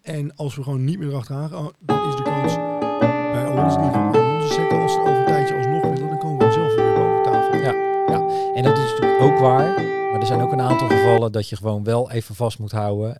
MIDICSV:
0, 0, Header, 1, 2, 480
1, 0, Start_track
1, 0, Tempo, 563380
1, 1603, Time_signature, 4, 2, 24, 8
1, 9524, End_track
2, 0, Start_track
2, 0, Title_t, "Steel-string acoustic guitar"
2, 0, Program_c, 0, 25
2, 1608, Note_on_c, 0, 40, 60
2, 1616, Note_on_c, 0, 68, 53
2, 1922, Note_on_c, 0, 62, 50
2, 2052, Note_off_c, 0, 40, 0
2, 2080, Note_on_c, 0, 52, 52
2, 2389, Note_off_c, 0, 68, 0
2, 2399, Note_on_c, 0, 68, 44
2, 2528, Note_off_c, 0, 52, 0
2, 2563, Note_off_c, 0, 62, 0
2, 2566, Note_on_c, 0, 47, 54
2, 2573, Note_on_c, 0, 62, 48
2, 3011, Note_off_c, 0, 47, 0
2, 3040, Note_on_c, 0, 42, 51
2, 3349, Note_off_c, 0, 42, 0
2, 3352, Note_on_c, 0, 44, 55
2, 3508, Note_off_c, 0, 68, 0
2, 3509, Note_off_c, 0, 62, 0
2, 3518, Note_off_c, 0, 44, 0
2, 3521, Note_on_c, 0, 45, 64
2, 3529, Note_on_c, 0, 69, 63
2, 3840, Note_on_c, 0, 67, 47
2, 3969, Note_off_c, 0, 45, 0
2, 4010, Note_on_c, 0, 52, 57
2, 4307, Note_off_c, 0, 69, 0
2, 4311, Note_off_c, 0, 67, 0
2, 4311, Note_on_c, 0, 67, 43
2, 4454, Note_off_c, 0, 52, 0
2, 4489, Note_on_c, 0, 52, 53
2, 4493, Note_off_c, 0, 67, 0
2, 4493, Note_on_c, 0, 67, 50
2, 4934, Note_off_c, 0, 52, 0
2, 4970, Note_on_c, 0, 52, 53
2, 5414, Note_off_c, 0, 52, 0
2, 5456, Note_on_c, 0, 45, 69
2, 5461, Note_on_c, 0, 69, 62
2, 5482, Note_off_c, 0, 67, 0
2, 5776, Note_on_c, 0, 67, 54
2, 5897, Note_off_c, 0, 45, 0
2, 5930, Note_on_c, 0, 52, 52
2, 6244, Note_off_c, 0, 69, 0
2, 6247, Note_off_c, 0, 67, 0
2, 6247, Note_on_c, 0, 67, 47
2, 6374, Note_off_c, 0, 52, 0
2, 6409, Note_off_c, 0, 67, 0
2, 6413, Note_on_c, 0, 52, 55
2, 6419, Note_on_c, 0, 67, 51
2, 6855, Note_off_c, 0, 52, 0
2, 6885, Note_on_c, 0, 52, 57
2, 7331, Note_off_c, 0, 52, 0
2, 7352, Note_off_c, 0, 67, 0
2, 7375, Note_on_c, 0, 45, 67
2, 7380, Note_on_c, 0, 69, 58
2, 7687, Note_on_c, 0, 67, 56
2, 7816, Note_off_c, 0, 45, 0
2, 7853, Note_on_c, 0, 52, 56
2, 8159, Note_off_c, 0, 67, 0
2, 8161, Note_off_c, 0, 69, 0
2, 8169, Note_on_c, 0, 67, 50
2, 8294, Note_off_c, 0, 52, 0
2, 8326, Note_off_c, 0, 67, 0
2, 8327, Note_on_c, 0, 52, 48
2, 8336, Note_on_c, 0, 67, 52
2, 8771, Note_off_c, 0, 52, 0
2, 8807, Note_on_c, 0, 52, 50
2, 9111, Note_off_c, 0, 67, 0
2, 9115, Note_on_c, 0, 64, 60
2, 9251, Note_off_c, 0, 52, 0
2, 9284, Note_off_c, 0, 64, 0
2, 9289, Note_on_c, 0, 67, 74
2, 9290, Note_on_c, 0, 40, 64
2, 9524, Note_off_c, 0, 40, 0
2, 9524, Note_off_c, 0, 67, 0
2, 9524, End_track
0, 0, End_of_file